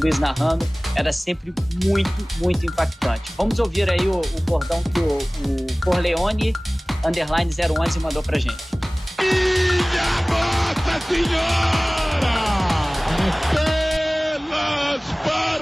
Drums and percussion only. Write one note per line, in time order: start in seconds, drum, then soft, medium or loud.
0.02 closed hi-hat soft
0.02 high woodblock medium
0.12 kick loud
0.12 snare loud
0.12 clap loud
0.12 closed hi-hat medium
0.26 closed hi-hat medium
0.36 closed hi-hat medium
0.36 open hi-hat loud
0.50 closed hi-hat soft
0.60 kick loud
0.60 snare loud
0.60 closed hi-hat medium
0.74 snare medium
0.74 open hi-hat medium
0.84 snare loud
0.84 clap medium
0.84 closed hi-hat medium
0.84 open hi-hat loud
0.98 kick medium
0.98 closed hi-hat soft
1.57 kick loud
1.57 closed hi-hat medium
1.71 closed hi-hat medium
1.81 closed hi-hat medium
1.81 open hi-hat loud
1.95 snare soft
1.95 closed hi-hat soft
1.95 high woodblock medium
2.06 kick loud
2.06 snare loud
2.06 clap loud
2.06 closed hi-hat medium
2.19 closed hi-hat medium
2.29 closed hi-hat medium
2.29 open hi-hat loud
2.44 closed hi-hat soft
2.54 kick loud
2.54 closed hi-hat medium
2.68 closed hi-hat medium
2.68 high woodblock medium
2.78 closed hi-hat medium
2.78 open hi-hat loud
2.92 closed hi-hat soft
3.02 kick loud
3.02 snare loud
3.02 clap loud
3.02 closed hi-hat medium
3.16 closed hi-hat medium
3.27 closed hi-hat medium
3.27 open hi-hat loud
3.40 closed hi-hat soft
3.51 kick loud
3.51 closed hi-hat medium
3.65 closed hi-hat medium
3.74 closed hi-hat medium
3.74 open hi-hat loud
3.89 closed hi-hat soft
3.89 high woodblock medium
3.99 kick loud
3.99 snare loud
3.99 clap loud
3.99 closed hi-hat medium
3.99 closed hi-hat loud
4.13 closed hi-hat medium
4.23 closed hi-hat medium
4.23 open hi-hat loud
4.37 closed hi-hat soft
4.48 kick loud
4.48 closed hi-hat medium
4.61 snare medium
4.61 open hi-hat medium
4.61 high woodblock medium
4.71 snare medium
4.71 closed hi-hat medium
4.71 open hi-hat loud
4.86 kick medium
4.86 closed hi-hat soft
4.96 kick loud
4.96 snare loud
4.96 clap loud
4.96 closed hi-hat medium
4.96 open hi-hat medium
5.09 snare soft
5.09 closed hi-hat medium
5.19 closed hi-hat medium
5.19 open hi-hat loud
5.34 snare soft
5.34 closed hi-hat soft
5.44 kick loud
5.44 closed hi-hat medium
5.58 closed hi-hat medium
5.68 closed hi-hat medium
5.68 open hi-hat loud
5.82 snare soft
5.82 closed hi-hat soft
5.82 high woodblock medium
5.92 kick loud
5.92 snare loud
5.92 clap loud
5.92 closed hi-hat medium
6.07 closed hi-hat medium
6.17 closed hi-hat medium
6.17 open hi-hat loud
6.31 closed hi-hat soft
6.41 kick loud
6.41 closed hi-hat medium
6.55 closed hi-hat soft
6.55 high woodblock medium
6.65 closed hi-hat medium
6.65 open hi-hat loud
6.79 closed hi-hat soft
6.89 kick loud
6.89 snare loud
6.89 clap loud
6.89 closed hi-hat medium
7.03 closed hi-hat medium
7.13 closed hi-hat medium
7.13 open hi-hat loud
7.28 closed hi-hat soft
7.37 kick loud
7.37 closed hi-hat medium
7.52 closed hi-hat medium
7.62 closed hi-hat medium
7.62 open hi-hat loud
7.76 closed hi-hat soft
7.76 high woodblock medium
7.86 kick loud
7.86 snare loud
7.86 clap loud
7.86 closed hi-hat loud
7.86 closed hi-hat medium
8.00 closed hi-hat medium
8.10 closed hi-hat medium
8.10 open hi-hat loud
8.24 closed hi-hat soft
8.35 kick loud
8.35 closed hi-hat medium
8.49 snare soft
8.49 open hi-hat medium
8.49 high woodblock medium
8.59 snare medium
8.59 closed hi-hat medium
8.59 open hi-hat loud
8.73 kick medium
8.73 closed hi-hat soft
8.83 kick loud
8.83 snare loud
8.83 clap loud
8.83 closed hi-hat medium
8.83 open hi-hat medium
8.97 snare soft
8.97 closed hi-hat medium
9.07 closed hi-hat medium
9.07 open hi-hat loud
9.21 snare medium
9.21 closed hi-hat soft
9.31 kick loud
9.31 closed hi-hat loud
9.31 closed hi-hat medium
9.31 ride medium
9.45 closed hi-hat soft
9.55 closed hi-hat medium
9.55 open hi-hat loud
9.70 snare soft
9.70 closed hi-hat soft
9.70 high woodblock medium
9.80 kick loud
9.80 snare loud
9.80 clap loud
9.80 closed hi-hat medium
9.80 ride medium
9.94 closed hi-hat medium
10.04 closed hi-hat medium
10.04 open hi-hat loud
10.18 closed hi-hat soft
10.28 kick loud
10.28 closed hi-hat medium
10.28 ride medium
10.42 closed hi-hat soft
10.42 high woodblock medium
10.52 closed hi-hat medium
10.52 open hi-hat loud
10.66 closed hi-hat soft
10.76 kick loud
10.76 snare loud
10.76 clap loud
10.76 closed hi-hat medium
10.76 ride medium
10.91 closed hi-hat soft
11.01 closed hi-hat medium
11.01 open hi-hat loud
11.15 closed hi-hat soft
11.25 kick loud
11.25 closed hi-hat medium
11.25 ride medium
11.39 closed hi-hat medium
11.49 closed hi-hat medium
11.49 open hi-hat loud
11.63 closed hi-hat soft
11.63 high woodblock medium
11.73 kick loud
11.73 snare loud
11.73 clap loud
11.73 closed hi-hat medium
11.73 ride medium
11.87 closed hi-hat medium
11.98 closed hi-hat medium
11.98 open hi-hat loud
12.11 closed hi-hat soft
12.22 kick loud
12.22 closed hi-hat medium
12.22 ride medium
12.36 snare medium
12.36 open hi-hat medium
12.36 high woodblock medium
12.46 snare medium
12.46 closed hi-hat medium
12.46 open hi-hat loud
12.60 kick medium
12.60 closed hi-hat soft
12.70 kick loud
12.70 snare loud
12.70 clap loud
12.70 closed hi-hat medium
12.70 open hi-hat medium
12.70 ride medium
12.83 snare soft
12.83 closed hi-hat medium
12.94 closed hi-hat medium
12.94 open hi-hat loud
13.08 snare soft
13.08 closed hi-hat soft
13.18 kick loud
13.18 closed hi-hat medium
13.18 ride medium
13.32 closed hi-hat medium
13.43 closed hi-hat medium
13.43 open hi-hat loud
13.56 snare soft
13.56 closed hi-hat soft
13.56 high woodblock medium
13.67 kick loud
13.67 snare loud
13.67 clap loud
13.67 closed hi-hat medium
13.67 ride medium
13.81 closed hi-hat medium
13.91 closed hi-hat medium
13.91 open hi-hat loud